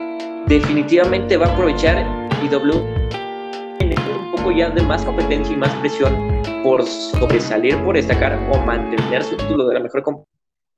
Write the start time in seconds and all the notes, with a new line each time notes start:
Already playing: A#3 D4 E4 F4 A4
0.20 closed hi-hat
0.47 F1 D4, kick
0.63 finger snap, snare, closed hi-hat
1.02 F#1 A#3 D4 F4 A#4, closed hi-hat
1.44 G1 A#3 D4 F4 A4, kick, closed hi-hat
1.48 F4
1.86 A#3 D4 F4 A4, kick, closed hi-hat
2.31 A4, finger snap, snare, closed hi-hat
2.71 A1, closed hi-hat
2.96 kick
3.11 G4, closed hi-hat
3.53 closed hi-hat
3.81 F1, kick
3.96 F4, finger snap, snare, closed hi-hat
4.36 F1 A#3 D4 F4 A4, closed hi-hat
4.78 F#1 A3 C#4 E4 G#4, kick, closed hi-hat
5.18 A3 C#4 E4 G#5, closed hi-hat
5.64 A4, finger snap, snare, closed hi-hat
6.04 G#1 G#4, kick, closed hi-hat
6.29 kick
6.44 E4, closed hi-hat
6.86 closed hi-hat
7.14 E1 D#4, kick
7.30 finger snap, snare, closed hi-hat
7.70 F1 A3 C#4 E4 G#4, closed hi-hat
8.09 F#1 A3 C#4 E4 G#4, kick, closed hi-hat
8.14 F#4
8.53 G#3 C#4 E4 G#5, kick, closed hi-hat
8.59 A3
8.98 A4, finger snap, snare, closed hi-hat
9.21 closed hi-hat
9.38 G#1 C#5, closed hi-hat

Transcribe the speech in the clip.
Definitivamente va a aprovechar y W un poco ya de más competencia y más presión por sobresalir, por destacar o mantener su título de la mejor compañía